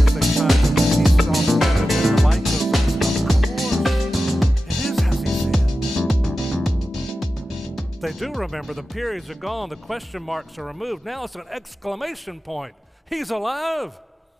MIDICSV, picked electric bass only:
0, 0, Header, 1, 2, 480
1, 0, Start_track
1, 0, Tempo, 560748
1, 1863, Time_signature, 4, 2, 24, 8
1, 12012, End_track
2, 0, Start_track
2, 0, Title_t, "Picked electric bass"
2, 0, Program_c, 0, 34
2, 184, Note_on_c, 0, 34, 95
2, 259, Note_off_c, 0, 34, 0
2, 663, Note_on_c, 0, 34, 95
2, 738, Note_off_c, 0, 34, 0
2, 785, Note_on_c, 0, 34, 95
2, 903, Note_on_c, 0, 41, 69
2, 915, Note_off_c, 0, 34, 0
2, 1191, Note_off_c, 0, 41, 0
2, 1265, Note_on_c, 0, 46, 74
2, 1338, Note_off_c, 0, 46, 0
2, 1506, Note_on_c, 0, 43, 89
2, 1579, Note_off_c, 0, 43, 0
2, 1625, Note_on_c, 0, 33, 90
2, 1699, Note_off_c, 0, 33, 0
2, 1746, Note_on_c, 0, 45, 93
2, 2032, Note_off_c, 0, 45, 0
2, 2105, Note_on_c, 0, 33, 93
2, 2179, Note_off_c, 0, 33, 0
2, 2584, Note_on_c, 0, 33, 97
2, 2659, Note_off_c, 0, 33, 0
2, 2704, Note_on_c, 0, 33, 93
2, 2778, Note_off_c, 0, 33, 0
2, 3185, Note_on_c, 0, 40, 94
2, 3258, Note_off_c, 0, 40, 0
2, 3543, Note_on_c, 0, 41, 91
2, 3831, Note_off_c, 0, 41, 0
2, 4023, Note_on_c, 0, 29, 90
2, 4098, Note_off_c, 0, 29, 0
2, 4502, Note_on_c, 0, 29, 95
2, 4578, Note_off_c, 0, 29, 0
2, 4623, Note_on_c, 0, 29, 90
2, 4741, Note_on_c, 0, 36, 73
2, 4754, Note_off_c, 0, 29, 0
2, 5030, Note_off_c, 0, 36, 0
2, 5103, Note_on_c, 0, 41, 75
2, 5177, Note_off_c, 0, 41, 0
2, 5342, Note_on_c, 0, 38, 81
2, 5417, Note_off_c, 0, 38, 0
2, 5463, Note_on_c, 0, 36, 85
2, 5538, Note_off_c, 0, 36, 0
2, 5584, Note_on_c, 0, 41, 89
2, 5871, Note_off_c, 0, 41, 0
2, 5943, Note_on_c, 0, 29, 92
2, 6019, Note_off_c, 0, 29, 0
2, 6422, Note_on_c, 0, 29, 98
2, 6498, Note_off_c, 0, 29, 0
2, 6544, Note_on_c, 0, 29, 91
2, 6618, Note_off_c, 0, 29, 0
2, 6903, Note_on_c, 0, 41, 75
2, 6978, Note_off_c, 0, 41, 0
2, 7022, Note_on_c, 0, 36, 77
2, 7097, Note_off_c, 0, 36, 0
2, 7264, Note_on_c, 0, 29, 76
2, 7338, Note_off_c, 0, 29, 0
2, 7382, Note_on_c, 0, 34, 80
2, 7458, Note_off_c, 0, 34, 0
2, 7502, Note_on_c, 0, 38, 81
2, 7577, Note_off_c, 0, 38, 0
2, 7861, Note_on_c, 0, 34, 92
2, 7938, Note_off_c, 0, 34, 0
2, 8342, Note_on_c, 0, 34, 96
2, 8418, Note_off_c, 0, 34, 0
2, 8463, Note_on_c, 0, 34, 91
2, 8583, Note_on_c, 0, 41, 69
2, 8596, Note_off_c, 0, 34, 0
2, 8871, Note_off_c, 0, 41, 0
2, 8944, Note_on_c, 0, 46, 74
2, 9018, Note_off_c, 0, 46, 0
2, 9184, Note_on_c, 0, 43, 77
2, 9258, Note_off_c, 0, 43, 0
2, 9304, Note_on_c, 0, 33, 82
2, 9379, Note_off_c, 0, 33, 0
2, 9425, Note_on_c, 0, 45, 86
2, 9711, Note_off_c, 0, 45, 0
2, 9783, Note_on_c, 0, 33, 92
2, 9858, Note_off_c, 0, 33, 0
2, 10262, Note_on_c, 0, 33, 90
2, 10338, Note_off_c, 0, 33, 0
2, 10381, Note_on_c, 0, 33, 88
2, 10456, Note_off_c, 0, 33, 0
2, 10741, Note_on_c, 0, 45, 72
2, 10818, Note_off_c, 0, 45, 0
2, 10862, Note_on_c, 0, 31, 73
2, 10937, Note_off_c, 0, 31, 0
2, 10983, Note_on_c, 0, 33, 79
2, 11134, Note_off_c, 0, 33, 0
2, 11221, Note_on_c, 0, 33, 81
2, 11298, Note_off_c, 0, 33, 0
2, 11342, Note_on_c, 0, 33, 75
2, 11417, Note_off_c, 0, 33, 0
2, 12012, End_track
0, 0, End_of_file